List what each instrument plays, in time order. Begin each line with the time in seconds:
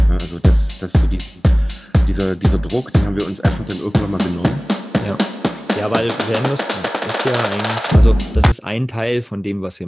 0.20 open hi-hat
0.45 kick, snare
0.70 open hi-hat
0.95 kick, snare
1.20 open hi-hat
1.45 kick, snare
1.70 open hi-hat
1.95 kick, snare
2.20 open hi-hat
2.45 kick, snare
2.70 open hi-hat
2.95 kick, snare
3.20 open hi-hat
3.45 kick, snare
3.70 open hi-hat
3.95 kick, snare
4.20 snare, open hi-hat
4.45 kick, snare
4.70 snare, open hi-hat
4.95 kick, snare
5.20 snare, open hi-hat
5.45 kick, snare
5.70 snare, open hi-hat
5.95 kick, snare
6.09 snare
6.20 snare, open hi-hat
6.34 snare
6.45 kick, snare
6.59 snare
6.70 snare, open hi-hat
6.84 snare
6.95 kick, snare
7.02 snare
7.09 snare
7.14 snare
7.20 snare, open hi-hat
7.27 snare
7.34 snare
7.39 snare
7.45 kick, snare
7.52 snare
7.59 snare
7.65 snare
7.70 snare, open hi-hat
7.77 snare
7.84 snare
7.90 snare
7.95 sub bass C2, kick
8.20 open hi-hat
8.34 sub bass C2
8.44 kick, clap